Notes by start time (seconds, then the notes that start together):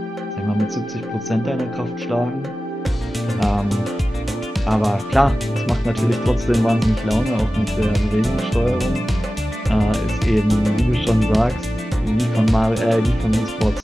Already playing: F3 A3 C4 E4 G4 G5
0.17 cowbell
0.58 F3 C4 D4 E4 A4, cowbell
1.03 cowbell
1.44 F3 C4 D4 E4 A4
1.59 cowbell
2.02 cowbell
2.44 cowbell
2.85 A#1 A#3 C4 D4 F4 A4 D5, kick, closed hi-hat, crash, cowbell, shaker
3.01 A#3, shaker
3.14 A#2 A3, open hi-hat, shaker
3.29 F4, cowbell, shaker
3.42 A#1 A#3, kick, snare, closed hi-hat, shaker
3.58 A#3, shaker
3.70 A#2 C4 D4 F4 A4, open hi-hat, shaker
3.86 F3, closed hi-hat, cowbell, shaker
3.99 A#1 F4, kick, closed hi-hat, shaker
4.14 A#3, shaker
4.27 A#2 A3, open hi-hat, cowbell, shaker
4.42 F4, muted fingered electric bass stroke, closed hi-hat, shaker
4.56 A#1 A#3, kick, snare, closed hi-hat, shaker
4.71 A#3, closed hi-hat, cowbell, shaker
4.84 A#2 A#3, open hi-hat, shaker
4.99 F3, shaker
5.11 A1 A3 C4 E4 G4 A4, kick, closed hi-hat, cowbell, shaker
5.27 A3, kick, shaker
5.40 A2 G3, open hi-hat, shaker
5.56 E4, cowbell, shaker
5.69 A1 A3, kick, snare, closed hi-hat, shaker
5.84 A3, shaker
5.96 A2 A3 C4 E4 G4 A4, open hi-hat, shaker
6.12 E3, closed hi-hat, cowbell, shaker
6.26 A1 E4, kick, closed hi-hat, shaker
6.41 A3, shaker
6.54 A2 G3, open hi-hat, cowbell, shaker
6.69 E4, muted fingered electric bass stroke, closed hi-hat, shaker
6.82 A1 A3, kick, snare, closed hi-hat, shaker
6.97 A3, closed hi-hat, cowbell, shaker
7.11 F1 F4, open hi-hat, shaker
7.26 C4, shaker
7.38 F2 F3 G3 C4 F4 A4 E5, kick, closed hi-hat, cowbell, shaker
7.54 F4, shaker
7.67 F1 E4, open hi-hat, shaker
7.82 C5, cowbell, shaker
7.95 F2 F4, kick, snare, closed hi-hat, shaker
8.10 F4, shaker
8.23 F1 F3 G3 C4 A4 E5, open hi-hat, shaker
8.38 C4, closed hi-hat, cowbell, shaker
8.52 F2 C5, kick, closed hi-hat, shaker
8.67 F4, shaker
8.80 F1 E4, open hi-hat, cowbell, shaker
8.95 C5, closed hi-hat, shaker
9.08 F2 F4, kick, snare, closed hi-hat, shaker
9.24 F4, closed hi-hat, cowbell, shaker
9.37 D2 D4, open hi-hat, shaker
9.52 A3, shaker
9.65 D2 F3 C4 D4 E4 A4, kick, closed hi-hat, cowbell, shaker
9.80 D4, kick, shaker
9.94 A1 C4, open hi-hat, shaker
10.09 A4, closed hi-hat, cowbell, shaker
10.22 D2 D4, kick, snare, closed hi-hat, shaker
10.37 D4, closed hi-hat, shaker
10.49 A1 D3 F3 C4 D4 E4 A4, open hi-hat, shaker
10.65 A3, closed hi-hat, cowbell, shaker
10.78 D2 A4, kick, closed hi-hat, shaker
10.93 D4, closed hi-hat, shaker
11.07 A1 C4, open hi-hat, cowbell, shaker
11.22 A4, closed hi-hat, shaker
11.35 D2 D4, kick, snare, closed hi-hat, shaker
11.50 D4, closed hi-hat, cowbell, shaker
11.63 A1 D4, open hi-hat, shaker
11.78 A3, shaker
11.91 A#1 A#3 C4 D4 F4 A4 D5, kick, closed hi-hat, cowbell, shaker
12.07 A#3, shaker
12.20 A#2 A3, open hi-hat, shaker
12.35 F4, cowbell, shaker
12.48 A#1 A#3, kick, snare, closed hi-hat, shaker
12.63 A#3, shaker
12.76 A#2 C4 D4 F4 A4, open hi-hat, shaker
12.91 F3, closed hi-hat, cowbell, shaker
13.05 A#1 F4, kick, closed hi-hat, shaker
13.20 A#3, shaker
13.33 A#2 A3, open hi-hat, cowbell, shaker
13.48 F4, muted fingered electric bass stroke, closed hi-hat, shaker
13.61 A#1 A#3, kick, snare, closed hi-hat, shaker
13.76 A#3, closed hi-hat, cowbell, shaker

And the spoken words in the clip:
sag ich mal, mit 70 Prozent deiner Kraft schlagen. Mhm. Ähm, aber klar, es macht natürlich trotzdem wahnsinnig Laune, auch mit der Bewegungssteuerung. Äh, ist eben, wie du schon sagst, wie von Mar äh, wie von Wii Sports